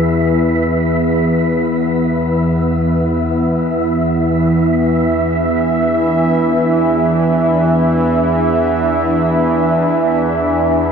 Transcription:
0, 0, Header, 1, 4, 480
1, 0, Start_track
1, 0, Tempo, 500000
1, 10476, End_track
2, 0, Start_track
2, 0, Title_t, "Synth texture"
2, 0, Program_c, 0, 99
2, 0, Note_on_c, 0, 76, 67
2, 10476, Note_off_c, 0, 76, 0
2, 10476, End_track
3, 0, Start_track
3, 0, Title_t, "Analog synth pad"
3, 0, Program_c, 1, 89
3, 0, Note_on_c, 1, 52, 75
3, 0, Note_on_c, 1, 59, 66
3, 0, Note_on_c, 1, 64, 70
3, 0, Note_on_c, 1, 71, 67
3, 3490, Note_on_c, 1, 76, 74
3, 3530, Note_off_c, 1, 71, 0
3, 4806, Note_on_c, 1, 62, 74
3, 5119, Note_off_c, 1, 64, 0
3, 10476, Note_off_c, 1, 52, 0
3, 10476, Note_off_c, 1, 59, 0
3, 10476, Note_off_c, 1, 62, 0
3, 10476, Note_off_c, 1, 76, 0
3, 10476, End_track
4, 0, Start_track
4, 0, Title_t, "Synth drone"
4, 0, Program_c, 2, 95
4, 0, Note_on_c, 2, 40, 74
4, 0, Note_on_c, 2, 52, 79
4, 10476, Note_off_c, 2, 40, 0
4, 10476, Note_off_c, 2, 52, 0
4, 10476, End_track
0, 0, End_of_file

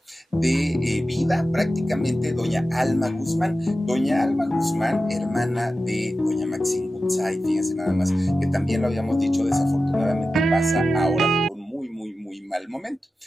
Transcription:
0, 0, Header, 1, 3, 480
1, 0, Start_track
1, 0, Key_signature, 4, "major"
1, 0, Tempo, 834492
1, 193, Time_signature, 6, 3, 24, 8
1, 6608, End_track
2, 0, Start_track
2, 0, Title_t, "Clean electric guitar"
2, 0, Program_c, 0, 27
2, 5957, Note_on_c, 0, 64, 55
2, 6297, Note_off_c, 0, 64, 0
2, 6297, Note_on_c, 0, 63, 55
2, 6440, Note_on_c, 0, 68, 62
2, 6450, Note_off_c, 0, 63, 0
2, 6608, Note_off_c, 0, 68, 0
2, 6608, End_track
3, 0, Start_track
3, 0, Title_t, "Felt piano"
3, 0, Program_c, 1, 0
3, 189, Note_on_c, 1, 40, 37
3, 287, Control_c, 1, 64, 127
3, 427, Note_on_c, 1, 47, 29
3, 670, Note_on_c, 1, 52, 34
3, 908, Note_on_c, 1, 56, 33
3, 1145, Note_off_c, 1, 47, 0
3, 1153, Note_on_c, 1, 47, 31
3, 1384, Note_off_c, 1, 52, 0
3, 1393, Note_on_c, 1, 52, 34
3, 1610, Note_off_c, 1, 40, 0
3, 1610, Note_off_c, 1, 56, 0
3, 1620, Note_off_c, 1, 47, 0
3, 1627, Note_off_c, 1, 52, 0
3, 1630, Note_on_c, 1, 45, 40
3, 1641, Control_c, 1, 64, 0
3, 1735, Control_c, 1, 64, 127
3, 1874, Note_on_c, 1, 52, 34
3, 2109, Note_on_c, 1, 56, 34
3, 2351, Note_on_c, 1, 61, 35
3, 2585, Note_off_c, 1, 52, 0
3, 2593, Note_on_c, 1, 80, 43
3, 2594, Note_on_c, 1, 52, 33
3, 2818, Note_off_c, 1, 80, 0
3, 2824, Note_off_c, 1, 56, 0
3, 2832, Note_on_c, 1, 76, 44
3, 2833, Note_on_c, 1, 56, 36
3, 3051, Note_off_c, 1, 45, 0
3, 3052, Note_off_c, 1, 61, 0
3, 3057, Note_off_c, 1, 76, 0
3, 3061, Note_off_c, 1, 52, 0
3, 3067, Note_off_c, 1, 56, 0
3, 3081, Note_on_c, 1, 47, 44
3, 3084, Control_c, 1, 64, 0
3, 3178, Control_c, 1, 64, 127
3, 3319, Note_on_c, 1, 54, 32
3, 3559, Note_on_c, 1, 63, 35
3, 3797, Note_on_c, 1, 66, 36
3, 4029, Note_off_c, 1, 54, 0
3, 4038, Note_on_c, 1, 54, 37
3, 4271, Note_off_c, 1, 63, 0
3, 4280, Note_on_c, 1, 63, 38
3, 4495, Note_off_c, 1, 66, 0
3, 4496, Note_off_c, 1, 47, 0
3, 4503, Note_off_c, 1, 54, 0
3, 4511, Note_off_c, 1, 63, 0
3, 4524, Control_c, 1, 64, 0
3, 4524, Note_on_c, 1, 42, 43
3, 4632, Control_c, 1, 64, 127
3, 4758, Note_on_c, 1, 49, 34
3, 4998, Note_on_c, 1, 57, 36
3, 5234, Note_on_c, 1, 61, 37
3, 5465, Note_off_c, 1, 49, 0
3, 5474, Note_on_c, 1, 49, 36
3, 5474, Note_on_c, 1, 78, 46
3, 5698, Note_off_c, 1, 78, 0
3, 5709, Note_off_c, 1, 57, 0
3, 5715, Note_on_c, 1, 76, 45
3, 5718, Note_on_c, 1, 57, 37
3, 5933, Note_off_c, 1, 61, 0
3, 5936, Note_off_c, 1, 42, 0
3, 5938, Note_off_c, 1, 76, 0
3, 5940, Note_off_c, 1, 49, 0
3, 5949, Note_off_c, 1, 57, 0
3, 5954, Note_on_c, 1, 40, 46
3, 5962, Control_c, 1, 64, 0
3, 6081, Control_c, 1, 64, 127
3, 6189, Note_on_c, 1, 47, 35
3, 6429, Note_on_c, 1, 52, 37
3, 6608, Note_off_c, 1, 40, 0
3, 6608, Note_off_c, 1, 47, 0
3, 6608, Note_off_c, 1, 52, 0
3, 6608, End_track
0, 0, End_of_file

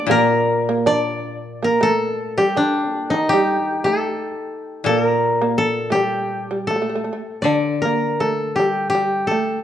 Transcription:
0, 0, Header, 1, 4, 480
1, 0, Start_track
1, 0, Tempo, 761421
1, 67, Time_signature, 2, 2, 24, 8
1, 1511, Tempo, 736196
1, 1991, Tempo, 703400
1, 3911, Tempo, 758534
1, 5351, Tempo, 734394
1, 6276, End_track
2, 0, Start_track
2, 0, Title_t, "Koto"
2, 0, Program_c, 0, 107
2, 0, Note_on_c, 0, 74, 97
2, 69, Note_on_c, 0, 70, 84
2, 545, Note_off_c, 0, 74, 0
2, 547, Note_on_c, 0, 74, 73
2, 1034, Note_off_c, 0, 70, 0
2, 1036, Note_on_c, 0, 70, 60
2, 1152, Note_on_c, 0, 69, 70
2, 1190, Note_off_c, 0, 70, 0
2, 1498, Note_on_c, 0, 67, 61
2, 1558, Note_off_c, 0, 74, 0
2, 1624, Note_on_c, 0, 62, 62
2, 1971, Note_on_c, 0, 63, 59
2, 2011, Note_off_c, 0, 62, 0
2, 2097, Note_off_c, 0, 67, 0
2, 2099, Note_on_c, 0, 67, 67
2, 2399, Note_off_c, 0, 69, 0
2, 2475, Note_on_c, 0, 69, 63
2, 3170, Note_off_c, 0, 69, 0
2, 3170, Note_on_c, 0, 69, 75
2, 3280, Note_off_c, 0, 69, 0
2, 3280, Note_on_c, 0, 70, 75
2, 3491, Note_off_c, 0, 67, 0
2, 3569, Note_off_c, 0, 63, 0
2, 3661, Note_on_c, 0, 69, 70
2, 3701, Note_off_c, 0, 70, 0
2, 3891, Note_on_c, 0, 67, 65
2, 4367, Note_off_c, 0, 69, 0
2, 4370, Note_on_c, 0, 69, 60
2, 4844, Note_on_c, 0, 74, 61
2, 5095, Note_on_c, 0, 70, 55
2, 5133, Note_off_c, 0, 69, 0
2, 5184, Note_off_c, 0, 67, 0
2, 5338, Note_on_c, 0, 69, 59
2, 5377, Note_off_c, 0, 70, 0
2, 5570, Note_on_c, 0, 67, 59
2, 5789, Note_off_c, 0, 67, 0
2, 5792, Note_on_c, 0, 67, 58
2, 5873, Note_off_c, 0, 74, 0
2, 6034, Note_off_c, 0, 69, 0
2, 6037, Note_on_c, 0, 69, 57
2, 6276, Note_off_c, 0, 67, 0
2, 6276, Note_off_c, 0, 69, 0
2, 6276, End_track
3, 0, Start_track
3, 0, Title_t, "Shamisen"
3, 0, Program_c, 1, 106
3, 62, Note_on_c, 1, 58, 65
3, 394, Note_off_c, 1, 58, 0
3, 434, Note_on_c, 1, 58, 60
3, 543, Note_off_c, 1, 58, 0
3, 543, Note_on_c, 1, 62, 63
3, 888, Note_off_c, 1, 62, 0
3, 1025, Note_on_c, 1, 58, 50
3, 1137, Note_off_c, 1, 58, 0
3, 1139, Note_on_c, 1, 57, 57
3, 1477, Note_off_c, 1, 57, 0
3, 1502, Note_on_c, 1, 55, 57
3, 1618, Note_off_c, 1, 55, 0
3, 1621, Note_on_c, 1, 50, 50
3, 1849, Note_off_c, 1, 50, 0
3, 1849, Note_on_c, 1, 46, 50
3, 1960, Note_off_c, 1, 46, 0
3, 1996, Note_on_c, 1, 51, 49
3, 2109, Note_off_c, 1, 51, 0
3, 2127, Note_on_c, 1, 55, 60
3, 2353, Note_off_c, 1, 55, 0
3, 2353, Note_on_c, 1, 51, 60
3, 2455, Note_off_c, 1, 51, 0
3, 2489, Note_on_c, 1, 57, 50
3, 2808, Note_off_c, 1, 57, 0
3, 3190, Note_on_c, 1, 58, 62
3, 3523, Note_off_c, 1, 58, 0
3, 3549, Note_on_c, 1, 58, 62
3, 3846, Note_off_c, 1, 58, 0
3, 3881, Note_on_c, 1, 57, 43
3, 3911, Note_off_c, 1, 57, 0
3, 3913, Note_on_c, 1, 55, 54
3, 4236, Note_off_c, 1, 55, 0
3, 4266, Note_on_c, 1, 55, 47
3, 4372, Note_off_c, 1, 55, 0
3, 4392, Note_on_c, 1, 57, 48
3, 4418, Note_off_c, 1, 57, 0
3, 4425, Note_on_c, 1, 57, 34
3, 4455, Note_off_c, 1, 57, 0
3, 4463, Note_on_c, 1, 57, 41
3, 4503, Note_off_c, 1, 57, 0
3, 4511, Note_on_c, 1, 57, 29
3, 4541, Note_off_c, 1, 57, 0
3, 4549, Note_on_c, 1, 57, 34
3, 4598, Note_off_c, 1, 57, 0
3, 4605, Note_on_c, 1, 57, 33
3, 4651, Note_off_c, 1, 57, 0
3, 4658, Note_on_c, 1, 57, 36
3, 4708, Note_off_c, 1, 57, 0
3, 4864, Note_on_c, 1, 62, 53
3, 5094, Note_off_c, 1, 62, 0
3, 5116, Note_on_c, 1, 58, 48
3, 5337, Note_off_c, 1, 58, 0
3, 5342, Note_on_c, 1, 57, 52
3, 5571, Note_off_c, 1, 57, 0
3, 5595, Note_on_c, 1, 55, 54
3, 5815, Note_off_c, 1, 55, 0
3, 5825, Note_on_c, 1, 55, 55
3, 6049, Note_off_c, 1, 55, 0
3, 6065, Note_on_c, 1, 57, 53
3, 6250, Note_off_c, 1, 57, 0
3, 6276, End_track
4, 0, Start_track
4, 0, Title_t, "Koto"
4, 0, Program_c, 2, 107
4, 41, Note_on_c, 2, 46, 57
4, 1497, Note_off_c, 2, 46, 0
4, 3156, Note_on_c, 2, 46, 47
4, 4607, Note_off_c, 2, 46, 0
4, 4855, Note_on_c, 2, 50, 32
4, 6276, Note_off_c, 2, 50, 0
4, 6276, End_track
0, 0, End_of_file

